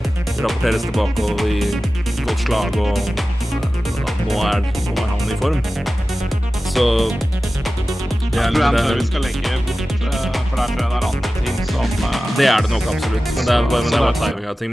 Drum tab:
CC |------------------------------------------------|------------------------------------------------|------------------------------------------------|------------------------------------------------|
HH |x--x--o--x--x--x--o--x--x-----o--x--x-----o--x--|x--x--o--x--x--x--o--x--x-----o--x--x-----o--x--|x--x--o--x--x--x--o--x--x-----o--x--x--x--o--x--|x--x--o--x--x--x--o--x--x-----o--x--x-----o--x--|
CP |------------x-----------------------x-----------|------------x-----------------------x-----------|------------x-----------------------x-----------|------------x-----------------------x-----------|
SD |------------------------------------------------|------------------------------------------------|------------------------------------------------|------------------------------------------------|
BD |o-----o-----o-----------o-----o-----o-----------|o-----------o-----------o-----------o-----------|o-----o-----o-----------o-----o-----o-----------|o-----------o-----------o-----------o-----------|

CC |------------------------------------------------|------------------------------------------------|------------------------------------------------|x-----------------------------------------------|
HH |x--x--o--x--x--x--o--x--x-----o--x--x-----o--x--|x--x--o--x--x--x--o--x--x-----o--x--x-----o--x--|x--x--o--x--x--x--o--x--x-----o--x--x--x--o--x--|x--x--o--x--x--x--o--x--x-----o--x--x-----o--x--|
CP |------------x-----------------------x-----------|------------x-----------------------x-----------|------------x-----x-----------------x-----------|------------x-----------------------x-----------|
SD |------------------------------------------------|------------------------------------------------|------------------------o---o---o---o---o---o---|------------------------------------------------|
BD |o-----o-----o-----------o-----o-----o-----------|o-----------o-----------o-----------o-----------|o-----o-----o-----------o-----o-----------------|o-----------o-----------o-----------o-----------|